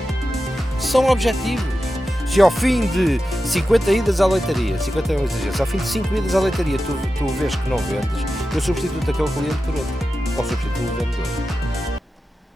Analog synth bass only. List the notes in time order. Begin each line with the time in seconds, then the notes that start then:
0.22 C2
0.34 C2
0.46 C2
0.71 C2
0.83 C2
0.96 C2
1.21 C2
1.33 C2
1.46 C2
1.70 C2
1.83 C2
1.95 C2
2.20 A#1
2.32 A#1
2.45 A#1
2.69 A#1
2.82 A#1
2.94 A#1
3.19 A#1
3.31 A#1
3.44 A#1
3.69 A#1
3.81 A#1
3.93 A#1
4.18 A#1
4.31 A#1
4.43 A#1
4.68 A#1
4.80 A#1
4.93 A#1
5.17 A#1
5.30 A#1
5.42 A#1
5.67 A#1
5.79 A#2
5.92 A#1
6.17 C2
6.29 C2
6.41 C2
6.66 C2
6.79 C2
6.91 C2
7.16 C2
7.28 C2
7.41 C2
7.65 C2
7.78 C2
7.90 C2
8.15 C2
8.27 C2
8.40 C2
8.65 C2
8.77 C2
8.89 C2
9.14 C2
9.27 C2
9.39 C2
9.64 C2
9.76 C2
9.89 C2
10.13 A#1
10.26 A#1
10.38 A#1
10.63 A#1
10.75 A#1
10.88 A#1
11.12 A#1
11.25 A#1
11.37 A#1
11.62 A#1
11.74 A#1
11.87 A#1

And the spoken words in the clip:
São objetivos. Se ao fim de 50 idas à leitaria, 50 é um exagero, se ao fim de 5 idas à leitaria tu, tu vês que não vendes, eu substituo aquele cliente por outro. Ou substituo o vendedor.